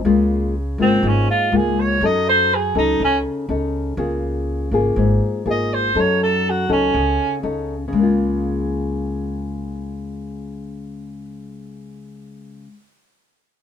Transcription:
0.05 upright bass C#2, nylon-string guitar C#3 G#3 A#3 F4
0.78 upright bass G#1, nylon-string guitar G#3 A#3 F4, alto saxophone C4
1.03 upright bass G#1, nylon-string guitar G#2
1.08 alto saxophone C#4
1.30 alto saxophone F4
1.52 upright bass C#2, nylon-string guitar G#3 A#3 F4
1.56 alto saxophone G#4
1.80 alto saxophone C#5
2.01 upright bass F#2, nylon-string guitar F#3 C#4 D#4 A4
2.06 alto saxophone D#5
2.29 alto saxophone C5
2.55 alto saxophone G#4
2.75 upright bass C#2, nylon-string guitar C#4 D#4 A4, alto saxophone D#4
3.00 upright bass C#2, nylon-string guitar C#3
3.05 alto saxophone C#4
3.49 upright bass C#2, nylon-string guitar C#4 D#4 A4
3.97 upright bass C#2, nylon-string guitar C#3 A#3 F4 G#4
4.71 upright bass G#1, nylon-string guitar A#3 F4 G#4
4.96 upright bass G#1, nylon-string guitar G#2
5.46 upright bass G#1, nylon-string guitar A#3 F4 G#4
5.51 alto saxophone D#5
5.74 alto saxophone C5
5.95 upright bass F#2, nylon-string guitar F#3 C#4 D#4 A4
6.00 alto saxophone C#5
6.23 alto saxophone A4
6.50 alto saxophone F#4
6.69 upright bass C#2, nylon-string guitar C#4 D#4 A4, alto saxophone C#4
6.94 upright bass C#2, nylon-string guitar C#3
7.43 upright bass C#2, nylon-string guitar C#4 D#4 A4
7.88 nylon-string guitar C#3
7.93 upright bass C#2, nylon-string guitar G#3
7.99 nylon-string guitar A#3
8.03 nylon-string guitar F4

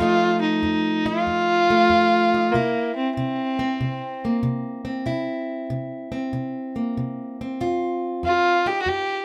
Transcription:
0.00 steel-string acoustic guitar F2 F3 A3 D#4, fiddle F4
0.41 fiddle D#4
0.63 steel-string acoustic guitar F2
1.06 steel-string acoustic guitar D#4, fiddle F4
1.27 steel-string acoustic guitar F2
1.70 steel-string acoustic guitar A3
1.90 steel-string acoustic guitar F2
2.34 steel-string acoustic guitar D#4
2.51 steel-string acoustic guitar C3 E4, fiddle A#3
2.96 fiddle C4
3.15 steel-string acoustic guitar C3, fiddle C4
3.59 steel-string acoustic guitar C4
3.81 steel-string acoustic guitar C3
4.25 steel-string acoustic guitar A#3
4.43 steel-string acoustic guitar C3
4.85 steel-string acoustic guitar C4
5.06 steel-string acoustic guitar C3 E4
5.70 steel-string acoustic guitar C3
6.12 steel-string acoustic guitar C4
6.33 steel-string acoustic guitar C3
6.76 steel-string acoustic guitar A#3
6.97 steel-string acoustic guitar C3
7.41 steel-string acoustic guitar C4
7.61 steel-string acoustic guitar F2 F4
8.23 steel-string acoustic guitar F2, fiddle F4
8.66 steel-string acoustic guitar D#4, fiddle G4
8.82 fiddle F#4
8.86 steel-string acoustic guitar F2, fiddle G4

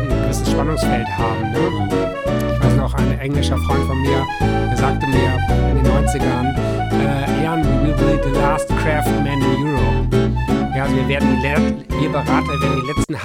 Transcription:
0.09 upright bass A1, steel-string acoustic guitar C#3 E3 G3 A3 C#4 E4 G4 A4, accordion E5
0.33 accordion G4
0.45 steel-string acoustic guitar C#3 E3 G3 A3 C#4 E4 G4 A4, accordion B4
0.69 accordion E5
0.81 steel-string acoustic guitar C#3 E3 G3 A3 C#4 E4 G4 A4, accordion F#5
1.05 accordion A5
1.18 upright bass F#1, steel-string acoustic guitar C#3 E3 F#3 A#3 C#4 E4 F#4 A#4, accordion A#5
1.42 accordion G5
1.54 steel-string acoustic guitar C#3 E3 F#3 A#3 C#4 E4 F#4 A#4, accordion A#5
1.67 accordion B5
1.79 accordion F#5
1.90 steel-string acoustic guitar C#3 E3 F#3 A#3 C#4 E4 F#4 A#4, accordion E5
2.14 accordion C#5
2.26 upright bass B1, steel-string acoustic guitar B2 F#3 A3 D4 F#4 B4, accordion D5
2.62 steel-string acoustic guitar B2 F#3 A3 D4 F#4 B4
2.98 steel-string acoustic guitar B2 F#3 A3 D4 F#4 B4
3.33 upright bass E2, steel-string acoustic guitar E3 B3 D4 G#4 B4
3.56 accordion D6
3.70 steel-string acoustic guitar E3 B3 D4 G#4 B4, accordion C#6
3.92 accordion A#5
4.05 steel-string acoustic guitar E3 B3 D4 G#4 B4, accordion B5
4.28 accordion G#5
4.40 upright bass A1, steel-string acoustic guitar C#3 E3 G3 A3 C#4 E4 G4 A4, accordion G5
4.77 steel-string acoustic guitar C#3 E3 G3 A3 C#4 E4 G4 A4
5.00 accordion A5
5.12 upright bass F#1, steel-string acoustic guitar C#3 E3 F#3 A#3 C#4 E4 F#4 A#4, accordion A#5
5.37 accordion G5
5.48 upright bass B1, steel-string acoustic guitar B2 F#3 A3 D4 F#4 B4, accordion F#5
5.72 accordion A4
5.84 steel-string acoustic guitar B2 F#3 A3 D4 F#4 B4, accordion C#5
6.07 accordion F#5
6.20 upright bass E2, steel-string acoustic guitar E3 B3 D4 G#4 B4, accordion G#5
6.43 accordion F#5
6.55 upright bass A1, steel-string acoustic guitar C#3 E3 G3 A3 C#4 E4 G4 A4, accordion E5
6.78 accordion F#5
6.90 steel-string acoustic guitar C#3 E3 G3 A3 C#4 E4 G4 A4, accordion G5
7.15 accordion G#5
7.26 steel-string acoustic guitar C#3 E3 G3 A3 C#4 E4 G4 A4, accordion G5
7.51 accordion F#5
7.62 upright bass E1, steel-string acoustic guitar C#3 E3 G3 A3 C#4 E4 G4 A4, accordion E5
7.87 accordion D5
7.97 steel-string acoustic guitar C#3 E3 G3 A3 C#4 E4 G4 A4, accordion C#5
8.21 accordion B4
8.34 steel-string acoustic guitar C#3 E3 G3 A3 C#4 E4 G4 A4, accordion C#5
8.69 upright bass A1, steel-string acoustic guitar C#3 E3 G3 A3 C#4 E4 G4 A4, accordion A5
8.93 accordion F#5
9.05 steel-string acoustic guitar C#3 E3 G3 A3 C#4 E4 G4 A4, accordion G5
9.29 accordion B5
9.40 steel-string acoustic guitar C#3 E3 G3 A3 C#4 E4 G4 A4
9.65 accordion A5
9.77 upright bass E1, steel-string acoustic guitar C#3 E3 G3 A3 C#4 E4 G4 A4
10.11 upright bass B1, steel-string acoustic guitar C#3 E3 G3 A3 C#4 E4 G4 A4
10.36 accordion A5
10.48 upright bass C#2, steel-string acoustic guitar C#3 E3 G3 A3 C#4 E4 G4 A4, accordion F#5
10.71 accordion G5
10.84 upright bass D2, steel-string acoustic guitar D3 A3 C4 F#4 A4, accordion B5
11.20 steel-string acoustic guitar D3 A3 C4 F#4 A4, accordion A5
11.55 steel-string acoustic guitar D3 A3 C4 F#4 A4
11.90 upright bass D#2, steel-string acoustic guitar D#3 F#3 C4 D#4 A4, accordion C6
12.13 accordion A5
12.26 steel-string acoustic guitar D#3 F#3 C4 D#4 A4, accordion C6
12.48 accordion D#6
12.61 steel-string acoustic guitar D#3 F#3 C4 D#4 A4
12.84 accordion C#6
12.96 upright bass A1, steel-string acoustic guitar C#3 E3 G3 A3 C#4 E4 G4 A4

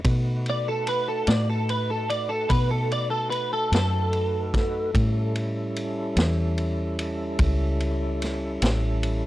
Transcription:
0.05 fingered electric bass B2, tonewheel organ A3 D#4 F#4 B4, kick, ride
0.46 clean electric guitar D5, ride
0.68 clean electric guitar A4
0.87 clean electric guitar B4, ride
1.08 clean electric guitar A4
1.27 fingered electric bass A2, clean electric guitar D5, snare, ride
1.50 clean electric guitar A4
1.69 clean electric guitar B4, ride
1.90 clean electric guitar A4
2.10 clean electric guitar D5, ride
2.29 clean electric guitar A4
2.49 fingered electric bass B2, clean electric guitar B4, kick, ride
2.71 clean electric guitar A4
2.91 clean electric guitar D5, ride
3.10 clean electric guitar A4
3.30 clean electric guitar B4, ride
3.53 clean electric guitar A4
3.72 fingered electric bass F#2, clean electric guitar A4, snare, ride
4.13 ride
4.54 kick, snare, ride
4.93 fingered electric bass A2, tonewheel organ G3 C#4 E4 A4, kick, ride
5.35 ride
5.76 ride
6.16 fingered electric bass E2, snare, ride
6.58 ride
6.99 ride
7.39 fingered electric bass C#2, kick, ride
7.80 ride
8.22 snare, ride
8.62 fingered electric bass A1, snare, ride
9.03 ride

